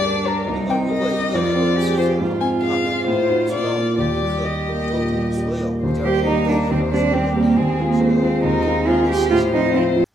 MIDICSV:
0, 0, Header, 1, 4, 480
1, 0, Start_track
1, 0, Key_signature, -3, "major"
1, 0, Tempo, 430108
1, 538, Time_signature, 4, 2, 24, 8
1, 3428, Tempo, 459418
1, 6308, Tempo, 434468
1, 10963, End_track
2, 0, Start_track
2, 0, Title_t, "Violin"
2, 0, Program_c, 0, 40
2, 0, Note_on_c, 0, 74, 87
2, 302, Note_on_c, 0, 70, 62
2, 319, Note_off_c, 0, 74, 0
2, 538, Note_off_c, 0, 70, 0
2, 779, Note_on_c, 0, 79, 64
2, 868, Note_off_c, 0, 79, 0
2, 1015, Note_on_c, 0, 75, 72
2, 1505, Note_on_c, 0, 74, 79
2, 1521, Note_off_c, 0, 75, 0
2, 2209, Note_off_c, 0, 74, 0
2, 2216, Note_on_c, 0, 72, 57
2, 2305, Note_off_c, 0, 72, 0
2, 2686, Note_on_c, 0, 80, 64
2, 2775, Note_off_c, 0, 80, 0
2, 2930, Note_on_c, 0, 77, 64
2, 3414, Note_off_c, 0, 77, 0
2, 3428, Note_on_c, 0, 72, 66
2, 3891, Note_off_c, 0, 72, 0
2, 3904, Note_on_c, 0, 74, 67
2, 4373, Note_off_c, 0, 74, 0
2, 4379, Note_on_c, 0, 74, 63
2, 4868, Note_on_c, 0, 75, 49
2, 4884, Note_off_c, 0, 74, 0
2, 6070, Note_off_c, 0, 75, 0
2, 6310, Note_on_c, 0, 72, 57
2, 6790, Note_on_c, 0, 70, 46
2, 6806, Note_off_c, 0, 72, 0
2, 7272, Note_on_c, 0, 72, 58
2, 7288, Note_off_c, 0, 70, 0
2, 7744, Note_off_c, 0, 72, 0
2, 7751, Note_on_c, 0, 67, 55
2, 8224, Note_on_c, 0, 68, 51
2, 8240, Note_off_c, 0, 67, 0
2, 8706, Note_on_c, 0, 72, 56
2, 8723, Note_off_c, 0, 68, 0
2, 9189, Note_off_c, 0, 72, 0
2, 9196, Note_on_c, 0, 70, 69
2, 9665, Note_off_c, 0, 70, 0
2, 9676, Note_on_c, 0, 68, 56
2, 10144, Note_off_c, 0, 68, 0
2, 10156, Note_on_c, 0, 72, 70
2, 10963, Note_off_c, 0, 72, 0
2, 10963, End_track
3, 0, Start_track
3, 0, Title_t, "Cello"
3, 0, Program_c, 1, 42
3, 61, Note_on_c, 1, 62, 52
3, 526, Note_off_c, 1, 62, 0
3, 539, Note_on_c, 1, 63, 54
3, 1490, Note_on_c, 1, 65, 55
3, 1507, Note_off_c, 1, 63, 0
3, 1972, Note_on_c, 1, 67, 64
3, 1988, Note_off_c, 1, 65, 0
3, 2449, Note_off_c, 1, 67, 0
3, 2456, Note_on_c, 1, 65, 55
3, 3870, Note_off_c, 1, 65, 0
3, 3900, Note_on_c, 1, 65, 50
3, 4385, Note_on_c, 1, 67, 48
3, 4401, Note_off_c, 1, 65, 0
3, 6071, Note_off_c, 1, 67, 0
3, 6547, Note_on_c, 1, 67, 71
3, 6774, Note_off_c, 1, 67, 0
3, 6786, Note_on_c, 1, 63, 71
3, 7036, Note_on_c, 1, 62, 64
3, 7052, Note_off_c, 1, 63, 0
3, 7276, Note_off_c, 1, 62, 0
3, 7282, Note_on_c, 1, 60, 73
3, 7371, Note_off_c, 1, 60, 0
3, 7516, Note_on_c, 1, 62, 66
3, 7752, Note_on_c, 1, 60, 72
3, 7769, Note_off_c, 1, 62, 0
3, 7993, Note_off_c, 1, 60, 0
3, 7998, Note_on_c, 1, 58, 66
3, 8233, Note_on_c, 1, 60, 67
3, 8250, Note_off_c, 1, 58, 0
3, 8586, Note_off_c, 1, 60, 0
3, 8593, Note_on_c, 1, 58, 62
3, 8948, Note_off_c, 1, 58, 0
3, 8957, Note_on_c, 1, 60, 61
3, 9192, Note_off_c, 1, 60, 0
3, 9199, Note_on_c, 1, 63, 66
3, 9681, Note_on_c, 1, 65, 69
3, 9697, Note_off_c, 1, 63, 0
3, 9911, Note_off_c, 1, 65, 0
3, 9917, Note_on_c, 1, 67, 73
3, 10141, Note_off_c, 1, 67, 0
3, 10147, Note_on_c, 1, 65, 83
3, 10236, Note_off_c, 1, 65, 0
3, 10400, Note_on_c, 1, 63, 76
3, 10630, Note_off_c, 1, 63, 0
3, 10638, Note_on_c, 1, 60, 77
3, 10727, Note_off_c, 1, 60, 0
3, 10870, Note_on_c, 1, 57, 65
3, 10963, Note_off_c, 1, 57, 0
3, 10963, End_track
4, 0, Start_track
4, 0, Title_t, "Grand piano"
4, 0, Program_c, 2, 0
4, 0, Control_c, 2, 64, 127
4, 0, Note_on_c, 2, 43, 55
4, 0, Note_on_c, 2, 62, 41
4, 59, Note_on_c, 2, 70, 37
4, 210, Note_off_c, 2, 62, 0
4, 293, Note_on_c, 2, 67, 37
4, 440, Note_off_c, 2, 70, 0
4, 510, Note_off_c, 2, 43, 0
4, 533, Note_off_c, 2, 67, 0
4, 533, Note_on_c, 2, 36, 47
4, 558, Control_c, 2, 64, 0
4, 755, Control_c, 2, 64, 127
4, 767, Note_on_c, 2, 60, 42
4, 1009, Note_on_c, 2, 70, 46
4, 1155, Note_off_c, 2, 60, 0
4, 1249, Note_on_c, 2, 67, 42
4, 1396, Note_off_c, 2, 70, 0
4, 1464, Note_off_c, 2, 36, 0
4, 1493, Note_off_c, 2, 67, 0
4, 1493, Note_on_c, 2, 41, 59
4, 1518, Control_c, 2, 64, 0
4, 1699, Control_c, 2, 64, 127
4, 1733, Note_on_c, 2, 60, 44
4, 1974, Note_on_c, 2, 68, 47
4, 2122, Note_off_c, 2, 60, 0
4, 2212, Note_on_c, 2, 65, 41
4, 2363, Note_off_c, 2, 68, 0
4, 2432, Note_off_c, 2, 41, 0
4, 2452, Note_on_c, 2, 44, 50
4, 2458, Note_off_c, 2, 65, 0
4, 2484, Control_c, 2, 64, 0
4, 2674, Control_c, 2, 64, 127
4, 2690, Note_on_c, 2, 60, 37
4, 2927, Note_on_c, 2, 68, 41
4, 3078, Note_off_c, 2, 60, 0
4, 3172, Note_on_c, 2, 65, 44
4, 3322, Note_off_c, 2, 68, 0
4, 3394, Note_off_c, 2, 44, 0
4, 3421, Note_on_c, 2, 45, 52
4, 3424, Note_off_c, 2, 65, 0
4, 3451, Control_c, 2, 64, 0
4, 3637, Control_c, 2, 64, 127
4, 3658, Note_on_c, 2, 63, 34
4, 3660, Note_on_c, 2, 66, 35
4, 3874, Note_off_c, 2, 63, 0
4, 3875, Note_off_c, 2, 66, 0
4, 3883, Note_off_c, 2, 45, 0
4, 3899, Note_on_c, 2, 46, 43
4, 3920, Control_c, 2, 64, 0
4, 4099, Control_c, 2, 64, 127
4, 4132, Note_on_c, 2, 58, 29
4, 4138, Note_on_c, 2, 65, 33
4, 4356, Note_off_c, 2, 58, 0
4, 4359, Note_off_c, 2, 65, 0
4, 4369, Note_off_c, 2, 46, 0
4, 4378, Note_on_c, 2, 39, 40
4, 4407, Control_c, 2, 64, 0
4, 4624, Control_c, 2, 64, 127
4, 4626, Note_on_c, 2, 55, 30
4, 4872, Note_on_c, 2, 67, 39
4, 5013, Note_off_c, 2, 55, 0
4, 5115, Note_on_c, 2, 58, 36
4, 5255, Note_off_c, 2, 67, 0
4, 5318, Note_off_c, 2, 39, 0
4, 5352, Note_on_c, 2, 46, 36
4, 5496, Note_off_c, 2, 58, 0
4, 5589, Note_on_c, 2, 55, 35
4, 5736, Note_off_c, 2, 46, 0
4, 5834, Note_on_c, 2, 67, 33
4, 5974, Note_off_c, 2, 55, 0
4, 6072, Note_on_c, 2, 58, 33
4, 6216, Note_off_c, 2, 67, 0
4, 6308, Note_off_c, 2, 58, 0
4, 6309, Note_on_c, 2, 39, 47
4, 6327, Control_c, 2, 64, 0
4, 6537, Control_c, 2, 64, 127
4, 6545, Note_off_c, 2, 39, 0
4, 6554, Note_on_c, 2, 55, 39
4, 6559, Note_on_c, 2, 58, 34
4, 6559, Note_on_c, 2, 67, 41
4, 6771, Note_off_c, 2, 55, 0
4, 6773, Note_off_c, 2, 67, 0
4, 6774, Note_off_c, 2, 58, 0
4, 6796, Note_on_c, 2, 55, 39
4, 6799, Note_on_c, 2, 58, 36
4, 6805, Note_on_c, 2, 67, 39
4, 7012, Note_off_c, 2, 55, 0
4, 7014, Note_off_c, 2, 58, 0
4, 7017, Note_off_c, 2, 67, 0
4, 7040, Note_on_c, 2, 55, 39
4, 7048, Note_on_c, 2, 58, 40
4, 7052, Note_on_c, 2, 67, 41
4, 7255, Note_off_c, 2, 55, 0
4, 7259, Note_off_c, 2, 58, 0
4, 7261, Note_off_c, 2, 67, 0
4, 7284, Note_on_c, 2, 39, 50
4, 7298, Control_c, 2, 64, 0
4, 7514, Note_off_c, 2, 39, 0
4, 7515, Control_c, 2, 64, 127
4, 7524, Note_on_c, 2, 55, 37
4, 7529, Note_on_c, 2, 60, 39
4, 7532, Note_on_c, 2, 67, 43
4, 7738, Note_off_c, 2, 55, 0
4, 7740, Note_off_c, 2, 60, 0
4, 7742, Note_off_c, 2, 67, 0
4, 7764, Note_on_c, 2, 55, 38
4, 7768, Note_on_c, 2, 60, 34
4, 7771, Note_on_c, 2, 67, 41
4, 7975, Note_off_c, 2, 55, 0
4, 7977, Note_off_c, 2, 60, 0
4, 7979, Note_off_c, 2, 67, 0
4, 8003, Note_on_c, 2, 55, 36
4, 8010, Note_on_c, 2, 60, 37
4, 8013, Note_on_c, 2, 67, 39
4, 8212, Note_off_c, 2, 55, 0
4, 8216, Note_off_c, 2, 60, 0
4, 8218, Note_off_c, 2, 67, 0
4, 8235, Note_on_c, 2, 39, 51
4, 8251, Control_c, 2, 64, 0
4, 8431, Control_c, 2, 64, 127
4, 8465, Note_off_c, 2, 39, 0
4, 8481, Note_on_c, 2, 56, 40
4, 8487, Note_on_c, 2, 60, 39
4, 8487, Note_on_c, 2, 65, 45
4, 8693, Note_off_c, 2, 56, 0
4, 8696, Note_off_c, 2, 65, 0
4, 8697, Note_off_c, 2, 60, 0
4, 8717, Note_on_c, 2, 56, 39
4, 8724, Note_on_c, 2, 60, 36
4, 8724, Note_on_c, 2, 65, 44
4, 8933, Note_off_c, 2, 56, 0
4, 8936, Note_off_c, 2, 60, 0
4, 8936, Note_off_c, 2, 65, 0
4, 8959, Note_on_c, 2, 56, 45
4, 8962, Note_on_c, 2, 60, 42
4, 8963, Note_on_c, 2, 65, 46
4, 9174, Note_off_c, 2, 56, 0
4, 9175, Note_off_c, 2, 60, 0
4, 9176, Note_off_c, 2, 65, 0
4, 9197, Note_on_c, 2, 39, 51
4, 9429, Note_off_c, 2, 39, 0
4, 9443, Note_on_c, 2, 56, 43
4, 9449, Note_on_c, 2, 60, 45
4, 9454, Note_on_c, 2, 65, 42
4, 9654, Note_off_c, 2, 56, 0
4, 9657, Note_off_c, 2, 60, 0
4, 9661, Note_off_c, 2, 65, 0
4, 9675, Note_on_c, 2, 56, 40
4, 9678, Note_on_c, 2, 60, 42
4, 9684, Note_on_c, 2, 65, 41
4, 9890, Note_off_c, 2, 56, 0
4, 9891, Note_off_c, 2, 60, 0
4, 9894, Note_off_c, 2, 65, 0
4, 9918, Note_on_c, 2, 56, 39
4, 9923, Note_on_c, 2, 60, 37
4, 9928, Note_on_c, 2, 65, 46
4, 10131, Note_off_c, 2, 56, 0
4, 10134, Note_off_c, 2, 60, 0
4, 10137, Note_off_c, 2, 65, 0
4, 10156, Note_on_c, 2, 45, 56
4, 10176, Control_c, 2, 64, 0
4, 10377, Control_c, 2, 64, 127
4, 10387, Note_off_c, 2, 45, 0
4, 10399, Note_on_c, 2, 53, 44
4, 10402, Note_on_c, 2, 60, 44
4, 10408, Note_on_c, 2, 65, 43
4, 10611, Note_off_c, 2, 53, 0
4, 10613, Note_off_c, 2, 60, 0
4, 10616, Note_off_c, 2, 65, 0
4, 10641, Note_on_c, 2, 53, 39
4, 10648, Note_on_c, 2, 60, 43
4, 10651, Note_on_c, 2, 65, 52
4, 10850, Note_off_c, 2, 53, 0
4, 10854, Note_off_c, 2, 60, 0
4, 10856, Note_off_c, 2, 65, 0
4, 10876, Note_on_c, 2, 53, 47
4, 10880, Note_on_c, 2, 60, 49
4, 10887, Note_on_c, 2, 65, 48
4, 10963, Note_off_c, 2, 53, 0
4, 10963, Note_off_c, 2, 60, 0
4, 10963, Note_off_c, 2, 65, 0
4, 10963, End_track
0, 0, End_of_file